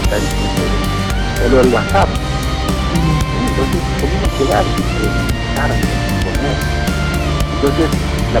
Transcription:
0.02 picked electric bass G1, overdriven electric guitar G2 D3 G3 A#3 D4 G4, lead electric guitar A#4, kick, crash
0.29 picked electric bass G1, overdriven electric guitar G3 A#3 D4 G4, ride
0.55 picked electric bass G1, overdriven electric guitar G3 A#3 D4 G4, lead electric guitar D5, snare, ride
0.82 picked electric bass G1, overdriven electric guitar G3 A#3 D4 G4, ride
0.97 snare
1.08 picked electric bass G1, overdriven electric guitar G2 D3 G3 A#3 D4 G4, lead electric guitar G5, kick, ride
1.34 picked electric bass G1, overdriven electric guitar G3 A#3 D4 G4, ride
1.60 picked electric bass G1, overdriven electric guitar G3 A#3 D4 G4, lead electric guitar F5, snare, ride
1.87 picked electric bass F2, overdriven electric guitar G3 A#3 D4 G4, ride
2.02 lead electric guitar D#5, kick
2.13 picked electric bass C2, overdriven electric guitar C3 D#3 G3 C4 G4, lead electric guitar D#5, kick, ride
2.40 picked electric bass C2, overdriven electric guitar G3 C4 G4, ride
2.66 picked electric bass C2, overdriven electric guitar D#3 G3 C4 G4, lead electric guitar D5, snare, ride
2.92 picked electric bass C2, overdriven electric guitar G3 C4 G4, lead electric guitar C5, ride
3.09 snare
3.19 picked electric bass C2, overdriven electric guitar C3 D#3 G3 C4 G4, kick, ride
3.44 picked electric bass C2, overdriven electric guitar C4 G4, clean electric guitar D#4, ride
3.48 overdriven electric guitar G3
3.61 snare
3.71 picked electric bass C2, overdriven electric guitar D#3 G3 C4 G4, snare, ride
3.97 picked electric bass C2, overdriven electric guitar G3 C4 G4, ride
4.23 picked electric bass A#1, overdriven electric guitar A#2 D3 A#3 D4 F4, clean electric guitar F3, lead electric guitar D5, kick, crash
4.50 picked electric bass A#1, overdriven electric guitar A#3 D4 F4, ride
4.77 picked electric bass A#1, overdriven electric guitar D3 A#3 D4 F4, clean electric guitar F3, lead electric guitar F5, snare, ride
5.03 picked electric bass A#1, clean electric guitar F3, overdriven electric guitar D4 F4, ride
5.07 overdriven electric guitar A#3
5.18 snare
5.29 picked electric bass A#1, overdriven electric guitar A#2 D3 A#3 D4, clean electric guitar F3, lead electric guitar A#5, kick, ride
5.33 overdriven electric guitar F4
5.55 picked electric bass A#1, overdriven electric guitar D4 F4, ride
5.59 overdriven electric guitar A#3
5.70 snare
5.81 picked electric bass A#1, overdriven electric guitar D3 A#3 D4 F4, clean electric guitar F3, lead electric guitar A5, snare, ride
6.07 picked electric bass G2, clean electric guitar F3, overdriven electric guitar A#3 D4 F4, ride
6.22 kick
6.35 picked electric bass D2, overdriven electric guitar D3 A3 D4 F4, clean electric guitar F3, lead electric guitar G5, kick, ride
6.60 picked electric bass D2, overdriven electric guitar A3 D4 F4, ride
6.86 picked electric bass D2, overdriven electric guitar D3 A3 D4 F4, clean electric guitar F3, lead electric guitar F5, snare, ride
7.13 picked electric bass D2, clean electric guitar F3, overdriven electric guitar A3 D4 F4, lead electric guitar D5, ride
7.40 picked electric bass D2, overdriven electric guitar D3 A3 D4 F4, clean electric guitar F3, kick, ride
7.65 picked electric bass D2, clean electric guitar A3, overdriven electric guitar D4 F4, ride
7.70 overdriven electric guitar A3
7.80 snare
7.92 picked electric bass D2, overdriven electric guitar D3 A3 D4 F4, clean electric guitar F3, snare, ride
8.19 picked electric bass A1, clean electric guitar F3, overdriven electric guitar D4 F4, ride
8.23 overdriven electric guitar A3

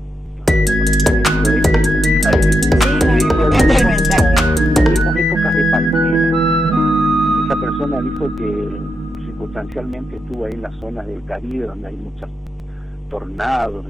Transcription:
0.48 808-style bass G#1, tine electric piano D#3, flute B6, kick, closed hi-hat
0.67 tine electric piano G#3, flute G#6, closed hi-hat
0.87 tine electric piano D#3, closed hi-hat
0.93 closed hi-hat
1.00 closed hi-hat
1.06 808-style bass G#1, tine electric piano B3, kick, closed hi-hat
1.25 tine electric piano D#3, flute F#6, clap, closed hi-hat
1.45 tine electric piano D#4, flute G#6, closed hi-hat
1.64 808-style bass G#1, tine electric piano D#3, flute B6, kick, closed hi-hat
1.74 cross-stick
1.84 flute G#6, closed hi-hat
2.03 808-style bass F#1, tine electric piano D#3, flute B6, closed hi-hat
2.18 808-style bass G#1
2.23 tine electric piano G#3, flute G#6, closed hi-hat
2.33 808-style bass G#1, kick
2.42 tine electric piano D#3, closed hi-hat
2.52 closed hi-hat
2.62 808-style bass A#1, tine electric piano B3, closed hi-hat
2.72 808-style bass G#1, kick
2.81 tine electric piano D#3, flute F#6, clap, closed hi-hat
3.01 808-style bass G#1, tine electric piano D#4, flute G#6, kick, closed hi-hat
3.20 tine electric piano D#3, flute D#6, closed hi-hat
3.30 808-style bass G#1, kick, cross-stick
3.50 808-style bass G#2
3.59 808-style bass D#1, tine electric piano D#3, flute A#6, kick, closed hi-hat
3.78 tine electric piano F#3, flute G#6, closed hi-hat
3.98 tine electric piano D#3, closed hi-hat
4.05 closed hi-hat
4.11 closed hi-hat
4.18 808-style bass D#2, tine electric piano A#3, kick, closed hi-hat
4.37 tine electric piano D#3, flute F#6, clap, closed hi-hat
4.57 808-style bass A#1, tine electric piano D#4, flute G#6, closed hi-hat
4.76 808-style bass A#1, tine electric piano D#3, flute A#6, kick, closed hi-hat
4.86 cross-stick
4.96 flute F#6, closed hi-hat
5.15 tine electric piano E3, flute B6
5.35 tine electric piano G#3, flute G#6
5.54 tine electric piano E3
5.73 tine electric piano B3
5.93 tine electric piano E3, flute F#6
6.12 tine electric piano E4, flute G#6
6.32 tine electric piano E3, flute E6
6.65 tine electric piano D#3
6.69 tine electric piano G#3, flute D#6
6.73 tine electric piano B3 D#4

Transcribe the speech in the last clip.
no, tampoco no sé bien, pero este es el mensaje. Sí, no, importante el mensaje. Vivimos épocas de palmeras. Mm. Esa persona dijo que circunstancialmente estuvo ahí en las zonas del Caribe donde hay muchos tornados